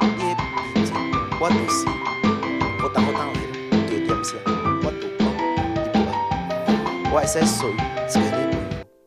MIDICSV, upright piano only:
0, 0, Header, 1, 2, 480
1, 0, Start_track
1, 0, Tempo, 369914
1, 507, Time_signature, 4, 2, 24, 8
1, 11457, End_track
2, 0, Start_track
2, 0, Title_t, "Upright piano"
2, 0, Program_c, 0, 0
2, 8, Note_on_c, 0, 84, 104
2, 250, Note_off_c, 0, 84, 0
2, 263, Note_on_c, 0, 81, 103
2, 498, Note_off_c, 0, 81, 0
2, 503, Note_on_c, 0, 84, 93
2, 686, Note_on_c, 0, 83, 70
2, 721, Note_off_c, 0, 83, 0
2, 721, Note_off_c, 0, 84, 0
2, 740, Note_on_c, 0, 84, 100
2, 977, Note_off_c, 0, 84, 0
2, 1187, Note_on_c, 0, 83, 85
2, 1218, Note_off_c, 0, 83, 0
2, 1240, Note_on_c, 0, 84, 114
2, 1462, Note_on_c, 0, 86, 106
2, 1468, Note_off_c, 0, 84, 0
2, 1698, Note_off_c, 0, 86, 0
2, 1713, Note_on_c, 0, 84, 93
2, 1894, Note_on_c, 0, 83, 76
2, 1928, Note_off_c, 0, 83, 0
2, 1938, Note_off_c, 0, 84, 0
2, 1957, Note_on_c, 0, 84, 97
2, 2180, Note_on_c, 0, 86, 99
2, 2186, Note_off_c, 0, 84, 0
2, 2418, Note_off_c, 0, 86, 0
2, 2424, Note_on_c, 0, 84, 110
2, 2612, Note_on_c, 0, 83, 72
2, 2647, Note_off_c, 0, 83, 0
2, 2660, Note_off_c, 0, 84, 0
2, 2681, Note_on_c, 0, 84, 113
2, 2908, Note_off_c, 0, 84, 0
2, 2918, Note_on_c, 0, 86, 93
2, 3147, Note_off_c, 0, 86, 0
2, 3149, Note_on_c, 0, 84, 97
2, 3371, Note_off_c, 0, 84, 0
2, 3391, Note_on_c, 0, 84, 116
2, 3624, Note_off_c, 0, 84, 0
2, 3629, Note_on_c, 0, 86, 93
2, 3860, Note_on_c, 0, 84, 103
2, 3863, Note_off_c, 0, 86, 0
2, 4067, Note_off_c, 0, 84, 0
2, 4087, Note_on_c, 0, 84, 109
2, 5029, Note_off_c, 0, 84, 0
2, 5309, Note_on_c, 0, 87, 108
2, 5542, Note_off_c, 0, 87, 0
2, 5784, Note_on_c, 0, 87, 90
2, 6019, Note_off_c, 0, 87, 0
2, 6041, Note_on_c, 0, 86, 105
2, 6501, Note_off_c, 0, 86, 0
2, 6932, Note_on_c, 0, 81, 77
2, 6966, Note_off_c, 0, 81, 0
2, 6991, Note_on_c, 0, 82, 105
2, 7223, Note_off_c, 0, 82, 0
2, 7237, Note_on_c, 0, 79, 99
2, 7466, Note_off_c, 0, 79, 0
2, 7475, Note_on_c, 0, 75, 101
2, 7705, Note_off_c, 0, 75, 0
2, 7717, Note_on_c, 0, 79, 101
2, 7889, Note_on_c, 0, 81, 83
2, 7924, Note_off_c, 0, 81, 0
2, 7945, Note_off_c, 0, 79, 0
2, 7946, Note_on_c, 0, 82, 117
2, 8180, Note_off_c, 0, 82, 0
2, 8184, Note_on_c, 0, 79, 98
2, 8419, Note_off_c, 0, 79, 0
2, 8427, Note_on_c, 0, 75, 97
2, 8659, Note_on_c, 0, 79, 88
2, 8660, Note_off_c, 0, 75, 0
2, 8895, Note_off_c, 0, 79, 0
2, 8900, Note_on_c, 0, 84, 101
2, 9136, Note_off_c, 0, 84, 0
2, 9143, Note_on_c, 0, 79, 106
2, 9372, Note_on_c, 0, 75, 97
2, 9377, Note_off_c, 0, 79, 0
2, 9612, Note_off_c, 0, 75, 0
2, 9616, Note_on_c, 0, 79, 99
2, 9854, Note_off_c, 0, 79, 0
2, 9860, Note_on_c, 0, 84, 99
2, 10095, Note_off_c, 0, 84, 0
2, 10099, Note_on_c, 0, 79, 106
2, 10334, Note_on_c, 0, 75, 99
2, 10335, Note_off_c, 0, 79, 0
2, 10572, Note_off_c, 0, 75, 0
2, 10573, Note_on_c, 0, 79, 100
2, 10801, Note_on_c, 0, 76, 120
2, 10811, Note_off_c, 0, 79, 0
2, 11457, Note_off_c, 0, 76, 0
2, 11457, End_track
0, 0, End_of_file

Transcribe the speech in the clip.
一面前，我都是好当好当来咯，对点下，我都讲一步啊，我使水只开咧会用，